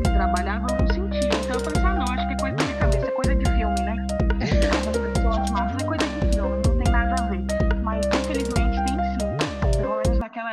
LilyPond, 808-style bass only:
\new Staff \with { instrumentName = "808-style bass" } { \clef bass \time 4/4 \key c \minor \tempo 4 = 141 c,4.~ c,16 c,2~ c,16 | c,4.~ c,16 ees16. c,16. c8 r8 c,8 | c,4.~ c,16 c,8 ees16 c,8. d,16. c,16. | c,4~ c,16 g,8~ g,32 c,8~ c,32 c,4 ees,8 |
c,4.~ c,16 c,2~ c,16 | c,4.~ c,16 ees16. c,16. c8 r8 c,8 | }